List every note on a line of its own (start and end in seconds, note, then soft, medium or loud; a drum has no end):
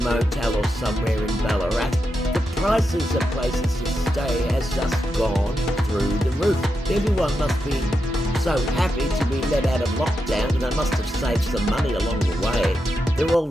0.00 12.20 E3 medium
0.00 5.38 B3 medium
0.00 13.35 B3 medium
0.00 13.35 E4 medium
0.00 13.35 E5 medium
0.00 13.35 B5 medium
0.11 0.18 F1 medium
0.11 0.16 A3 medium
0.11 0.16 G#4 medium
0.11 closed hi-hat soft
0.11 high bongo soft
0.21 0.27 B2 medium
0.21 0.27 D#4 medium
0.21 kick loud
0.21 closed hi-hat medium
0.32 0.39 E1 medium
0.32 0.38 B2 medium
0.32 0.38 E4 medium
0.32 closed hi-hat soft
0.32 high bongo medium
0.43 0.50 E1 loud
0.43 0.48 B3 medium
0.43 0.51 E4 loud
0.43 open hi-hat loud
0.53 0.60 E1 loud
0.53 0.59 B2 medium
0.53 0.59 F4 medium
0.53 closed hi-hat soft
0.53 high bongo soft
0.64 0.70 C4 medium
0.64 0.67 E4 loud
0.64 kick loud
0.64 clap loud
0.64 closed hi-hat medium
0.75 0.82 G#1 medium
0.75 0.81 B2 medium
0.75 0.80 G#4 medium
0.75 open hi-hat medium
0.85 0.93 G#1 loud
0.85 0.91 A3 loud
0.85 0.91 D#4 medium
0.85 open hi-hat loud
0.85 high bongo soft
0.96 1.03 G#1 medium
0.96 1.02 B2 medium
0.96 1.02 E4 medium
0.96 closed hi-hat soft
1.07 1.13 B2 medium
1.07 1.15 E4 loud
1.07 kick loud
1.07 closed hi-hat medium
1.07 high bongo medium
1.18 1.25 E1 medium
1.18 1.23 E3 medium
1.18 1.23 F4 medium
1.18 closed hi-hat soft
1.28 1.35 E1 loud
1.28 1.34 B2 medium
1.28 1.32 E4 loud
1.28 open hi-hat loud
1.28 high bongo soft
1.39 1.46 E1 medium
1.39 1.45 B2 medium
1.39 1.45 G#4 medium
1.39 closed hi-hat soft
1.50 1.56 E3 medium
1.50 1.55 D#4 medium
1.50 kick loud
1.50 clap loud
1.50 closed hi-hat medium
1.60 1.68 E1 medium
1.60 1.66 B2 medium
1.60 1.66 E4 medium
1.60 closed hi-hat soft
1.60 high bongo soft
1.71 1.78 E1 loud
1.71 1.77 E3 medium
1.71 1.80 E4 loud
1.71 open hi-hat loud
1.82 1.89 E1 medium
1.82 1.88 B2 medium
1.82 1.88 F4 medium
1.82 closed hi-hat soft
1.82 high bongo medium
1.93 1.98 B3 loud
1.93 1.96 E4 loud
1.93 kick loud
1.93 closed hi-hat medium
2.03 2.10 E1 medium
2.03 2.09 E3 medium
2.03 2.09 G#4 medium
2.03 closed hi-hat soft
2.03 high bongo soft
2.14 2.21 E1 loud
2.14 2.20 E3 medium
2.14 2.20 D#4 medium
2.14 open hi-hat loud
2.25 2.32 E1 medium
2.25 2.31 D#4 medium
2.25 2.30 E4 medium
2.25 closed hi-hat soft
2.35 2.41 E3 medium
2.35 2.44 E4 loud
2.35 kick loud
2.35 clap loud
2.35 closed hi-hat medium
2.35 high bongo soft
2.46 2.53 E2 medium
2.46 2.52 E3 medium
2.46 2.52 F4 medium
2.46 open hi-hat medium
2.57 2.64 E1 loud
2.57 2.63 D#4 loud
2.57 2.60 E4 loud
2.57 open hi-hat loud
2.57 high bongo medium
2.68 2.75 E1 medium
2.68 2.73 E3 medium
2.68 2.73 G#4 medium
2.68 closed hi-hat soft
2.78 2.84 E3 medium
2.78 2.84 D#4 medium
2.78 kick loud
2.78 closed hi-hat medium
2.78 high bongo soft
2.89 2.96 E2 medium
2.89 2.95 B3 loud
2.89 2.95 E4 medium
2.89 closed hi-hat soft
3.00 3.07 E2 loud
3.00 3.06 E3 medium
3.00 3.08 E4 loud
3.00 open hi-hat loud
3.10 3.18 E2 medium
3.10 3.16 E3 medium
3.10 3.16 F4 medium
3.10 closed hi-hat soft
3.10 high bongo soft
3.21 3.27 G#3 loud
3.21 3.25 E4 loud
3.21 kick loud
3.21 clap loud
3.21 closed hi-hat medium
3.32 3.39 E1 medium
3.32 3.38 E3 medium
3.32 3.38 G#4 medium
3.32 closed hi-hat soft
3.32 high bongo medium
3.43 3.50 E1 loud
3.43 3.48 E3 medium
3.43 3.48 D#4 medium
3.43 open hi-hat loud
3.53 3.60 F1 loud
3.53 3.59 B3 medium
3.53 3.59 E4 medium
3.53 closed hi-hat soft
3.53 high bongo soft
3.64 3.70 E3 medium
3.64 3.73 E4 loud
3.64 kick loud
3.64 closed hi-hat medium
3.75 3.82 E1 medium
3.75 3.81 E3 medium
3.75 3.80 F4 medium
3.75 closed hi-hat soft
3.85 3.93 E1 loud
3.85 3.91 C4 medium
3.85 3.89 E4 loud
3.85 open hi-hat loud
3.85 high bongo soft
3.96 4.03 E1 loud
3.96 4.02 E3 medium
3.96 4.02 G#4 medium
3.96 closed hi-hat soft
4.07 4.13 D#4 medium
4.07 kick loud
4.07 clap loud
4.07 closed hi-hat medium
4.07 high bongo medium
4.18 4.25 G#1 medium
4.18 4.23 E3 medium
4.18 4.23 E4 medium
4.18 open hi-hat medium
4.28 4.35 G#1 loud
4.28 4.34 B3 loud
4.28 4.37 E4 loud
4.28 open hi-hat loud
4.28 high bongo soft
4.39 4.46 G#1 medium
4.39 4.45 E3 medium
4.39 4.45 F4 medium
4.39 closed hi-hat soft
4.50 4.56 E3 medium
4.50 4.53 E4 loud
4.50 kick loud
4.50 closed hi-hat medium
4.60 4.68 E1 medium
4.60 4.66 G#3 medium
4.60 4.66 G#4 medium
4.60 closed hi-hat soft
4.60 high bongo soft
4.71 4.78 E1 loud
4.71 4.77 E3 medium
4.71 4.75 G#4 loud
4.71 open hi-hat loud
4.82 4.89 E1 medium
4.82 4.88 E3 medium
4.82 4.88 E5 medium
4.82 closed hi-hat soft
4.82 high bongo medium
4.93 4.98 E3 medium
4.93 4.98 D#4 medium
4.93 kick loud
4.93 clap loud
4.93 closed hi-hat medium
5.03 5.10 E1 medium
5.03 5.09 E3 medium
5.03 5.09 E4 loud
5.03 closed hi-hat soft
5.03 high bongo soft
5.14 5.21 E1 loud
5.14 5.20 E3 medium
5.14 5.20 E4 medium
5.14 open hi-hat loud
5.25 5.32 E1 medium
5.25 5.31 E3 medium
5.25 5.28 B4 medium
5.25 closed hi-hat soft
5.35 12.23 G#3 medium
5.35 5.41 A3 loud
5.35 5.41 F4 medium
5.35 kick loud
5.35 closed hi-hat medium
5.46 5.53 E1 medium
5.46 5.52 B2 medium
5.46 5.52 E4 medium
5.46 closed hi-hat soft
5.46 high bongo soft
5.57 5.64 E1 loud
5.57 5.63 B2 medium
5.57 5.65 E4 loud
5.57 open hi-hat loud
5.68 5.75 E1 medium
5.68 5.73 B3 medium
5.68 5.73 F4 medium
5.68 closed hi-hat soft
5.68 high bongo medium
5.78 5.84 B2 medium
5.78 5.82 E4 loud
5.78 kick loud
5.78 clap loud
5.78 closed hi-hat medium
5.89 5.96 E2 medium
5.89 5.95 B2 medium
5.89 5.95 G#4 medium
5.89 open hi-hat medium
5.89 high bongo soft
6.00 6.07 E1 loud
6.00 6.06 B3 loud
6.00 6.05 F4 medium
6.00 open hi-hat loud
6.10 6.18 E1 medium
6.10 6.16 B2 medium
6.10 6.16 E4 medium
6.10 closed hi-hat soft
6.21 6.27 B2 medium
6.21 6.30 E4 loud
6.21 kick loud
6.21 closed hi-hat medium
6.21 high bongo soft
6.32 6.39 E2 medium
6.32 6.38 A3 medium
6.32 6.38 F4 medium
6.32 closed hi-hat soft
6.43 6.50 E2 loud
6.43 6.48 B2 medium
6.43 6.46 E4 loud
6.43 open hi-hat loud
6.43 high bongo medium
6.53 6.60 E2 medium
6.53 6.59 B2 medium
6.53 6.59 G#4 medium
6.53 closed hi-hat soft
6.64 6.70 E3 loud
6.64 6.70 F4 medium
6.64 kick loud
6.64 clap loud
6.64 closed hi-hat medium
6.64 high bongo soft
6.75 6.82 E1 medium
6.75 6.81 B2 medium
6.75 6.80 E4 medium
6.75 closed hi-hat soft
6.85 6.93 E1 loud
6.85 6.91 B2 medium
6.85 6.94 E4 loud
6.85 open hi-hat loud
6.96 7.03 F1 medium
6.96 7.02 A3 medium
6.96 7.02 F4 medium
6.96 closed hi-hat soft
6.96 high bongo soft
7.07 7.13 B2 medium
7.07 7.10 E4 loud
7.07 kick loud
7.07 closed hi-hat medium
7.18 7.25 E1 medium
7.18 7.23 B2 medium
7.18 7.23 G#4 medium
7.18 closed hi-hat soft
7.18 high bongo medium
7.28 7.35 E1 loud
7.28 7.34 B3 medium
7.28 7.34 F4 medium
7.28 open hi-hat loud
7.39 7.46 E1 loud
7.39 7.45 B2 medium
7.39 7.45 E4 medium
7.39 closed hi-hat soft
7.39 high bongo soft
7.50 7.56 C4 medium
7.50 7.58 E4 loud
7.50 kick loud
7.50 clap loud
7.50 closed hi-hat medium
7.60 7.68 G#1 medium
7.60 7.66 B2 medium
7.60 7.66 F4 medium
7.60 open hi-hat medium
7.71 7.78 G#1 loud
7.71 7.77 A3 loud
7.71 7.75 E4 loud
7.71 open hi-hat loud
7.71 high bongo soft
7.82 7.89 G#1 medium
7.82 7.88 B2 medium
7.82 7.88 G#4 medium
7.82 closed hi-hat soft
7.93 7.98 B2 medium
7.93 7.98 F4 medium
7.93 kick loud
7.93 closed hi-hat medium
7.93 high bongo medium
8.03 8.10 E1 medium
8.03 8.09 E3 loud
8.03 8.09 E4 medium
8.03 closed hi-hat soft
8.14 8.21 E1 loud
8.14 8.20 B2 medium
8.14 8.23 E4 loud
8.14 open hi-hat loud
8.14 high bongo soft
8.25 8.32 E1 medium
8.25 8.31 B2 medium
8.25 8.30 F4 medium
8.25 closed hi-hat soft
8.36 8.41 E3 medium
8.36 8.39 E4 loud
8.36 kick loud
8.36 clap loud
8.36 closed hi-hat medium
8.46 8.53 E1 medium
8.46 8.52 B2 medium
8.46 8.52 G#4 medium
8.46 closed hi-hat soft
8.46 high bongo soft
8.57 8.64 E1 loud
8.57 8.63 E3 medium
8.57 8.63 F4 medium
8.57 open hi-hat loud
8.68 8.75 E1 medium
8.68 8.73 B2 medium
8.68 8.73 E4 medium
8.68 closed hi-hat soft
8.68 high bongo medium
8.78 8.84 B3 loud
8.78 8.87 E4 loud
8.78 kick loud
8.78 closed hi-hat medium
8.89 8.96 E1 medium
8.89 8.95 E3 medium
8.89 8.95 F4 medium
8.89 closed hi-hat soft
8.89 high bongo soft
9.00 9.07 E1 loud
9.00 9.06 E3 medium
9.00 9.03 E4 loud
9.00 open hi-hat loud
9.10 9.18 E1 loud
9.10 9.16 D#4 medium
9.10 9.16 G#4 medium
9.10 closed hi-hat soft
9.21 9.27 E3 medium
9.21 9.27 F4 medium
9.21 kick loud
9.21 clap loud
9.21 closed hi-hat medium
9.21 high bongo soft
9.32 9.39 E2 medium
9.32 9.38 E3 medium
9.32 9.38 E4 medium
9.32 open hi-hat medium
9.43 9.50 E1 loud
9.43 9.48 D#4 loud
9.43 9.51 E4 loud
9.43 open hi-hat loud
9.43 high bongo medium
9.53 9.60 E1 loud
9.53 9.59 E3 medium
9.53 9.59 F4 medium
9.53 closed hi-hat soft
9.64 9.70 E3 medium
9.64 9.67 E4 loud
9.64 kick loud
9.64 closed hi-hat medium
9.64 high bongo soft
9.75 9.82 E2 medium
9.75 9.81 B3 loud
9.75 9.80 G#4 medium
9.75 closed hi-hat soft
9.85 9.93 E2 loud
9.85 9.91 E3 medium
9.85 9.91 F4 medium
9.85 open hi-hat loud
9.96 10.03 E2 medium
9.96 10.02 E3 medium
9.96 10.02 E4 medium
9.96 closed hi-hat soft
9.96 high bongo soft
10.07 10.13 G#3 loud
10.07 10.15 E4 loud
10.07 kick loud
10.07 clap loud
10.07 closed hi-hat medium
10.18 10.25 E1 medium
10.18 10.23 E3 medium
10.18 10.23 F4 medium
10.18 closed hi-hat soft
10.18 high bongo medium
10.28 10.35 E1 loud
10.28 10.34 E3 medium
10.28 10.32 E4 loud
10.28 open hi-hat loud
10.39 10.46 F1 medium
10.39 10.45 B3 medium
10.39 10.45 G#4 medium
10.39 closed hi-hat soft
10.39 high bongo soft
10.50 10.56 E3 medium
10.50 10.55 F4 medium
10.50 kick loud
10.50 closed hi-hat medium
10.60 10.68 E1 medium
10.60 10.66 E3 medium
10.60 10.66 E4 medium
10.60 closed hi-hat soft
10.71 10.78 E1 loud
10.71 10.77 C4 medium
10.71 10.80 E4 loud
10.71 open hi-hat loud
10.71 high bongo soft
10.82 10.89 E1 medium
10.82 10.88 E3 medium
10.82 10.88 F4 medium
10.82 closed hi-hat soft
10.93 10.98 D#4 medium
10.93 10.96 E4 loud
10.93 kick loud
10.93 clap loud
10.93 closed hi-hat medium
10.93 high bongo medium
11.03 11.10 G#1 medium
11.03 11.09 E3 medium
11.03 11.09 G#4 medium
11.03 open hi-hat medium
11.14 11.21 G#1 loud
11.14 11.20 B3 loud
11.14 11.20 F4 medium
11.14 open hi-hat loud
11.14 high bongo soft
11.25 11.32 G#1 medium
11.25 11.31 E3 medium
11.25 11.30 E4 medium
11.25 closed hi-hat soft
11.35 11.41 E3 medium
11.35 11.44 E4 loud
11.35 kick loud
11.35 closed hi-hat medium
11.35 swell medium
11.46 11.53 E1 medium
11.46 11.52 B3 medium
11.46 11.52 F4 medium
11.46 closed hi-hat soft
11.46 high bongo soft
11.57 11.64 E1 loud
11.57 11.63 E3 medium
11.57 11.63 G#4 medium
11.57 open hi-hat loud
11.68 11.75 E1 medium
11.68 11.73 E3 medium
11.68 11.76 F5 medium
11.68 closed hi-hat soft
11.68 high bongo medium
11.78 11.84 D#4 medium
11.78 11.87 F4 medium
11.78 kick loud
11.78 clap loud
11.78 closed hi-hat medium
11.89 11.96 G#1 medium
11.89 11.95 E3 medium
11.89 11.95 E4 medium
11.89 closed hi-hat soft
11.89 high bongo soft
12.00 12.07 G#1 loud
12.00 12.03 E4 medium
12.00 12.06 E4 medium
12.00 open hi-hat loud
12.10 12.18 G#1 medium
12.10 12.16 E3 medium
12.10 12.16 E5 medium
12.10 closed hi-hat soft
12.21 13.35 E3 medium
12.21 12.27 A3 loud
12.21 13.35 B3 medium
12.21 12.30 E4 loud
12.21 kick loud
12.21 closed hi-hat medium
12.21 crash medium
12.32 12.39 E1 medium
12.32 12.38 B2 medium
12.32 12.38 F4 medium
12.32 closed hi-hat soft
12.32 high bongo soft
12.43 12.50 E1 loud
12.43 12.48 B2 medium
12.43 12.46 E4 loud
12.43 open hi-hat loud
12.53 12.60 E1 medium
12.53 12.59 B3 medium
12.53 12.59 B4 loud
12.53 closed hi-hat soft
12.53 high bongo medium
12.64 12.70 B2 medium
12.64 12.70 F4 medium
12.64 kick loud
12.64 clap loud
12.64 closed hi-hat medium
12.75 12.82 E2 medium
12.75 12.81 B2 medium
12.75 12.80 E4 medium
12.75 open hi-hat medium
12.75 high bongo soft
12.85 12.93 E1 loud
12.85 12.91 B3 loud
12.85 12.94 E4 loud
12.85 open hi-hat loud
12.96 13.03 E1 loud
12.96 13.02 B2 medium
12.96 13.02 F4 medium
12.96 closed hi-hat soft
13.07 13.13 B2 medium
13.07 13.10 E4 loud
13.07 kick loud
13.07 closed hi-hat medium
13.07 high bongo soft
13.18 13.25 E2 medium
13.18 13.23 A3 loud
13.18 13.25 B3 medium
13.18 13.23 B4 loud
13.18 closed hi-hat soft
13.28 13.35 E2 loud
13.28 13.34 B2 medium
13.28 13.34 F4 medium
13.28 open hi-hat loud
13.28 high bongo medium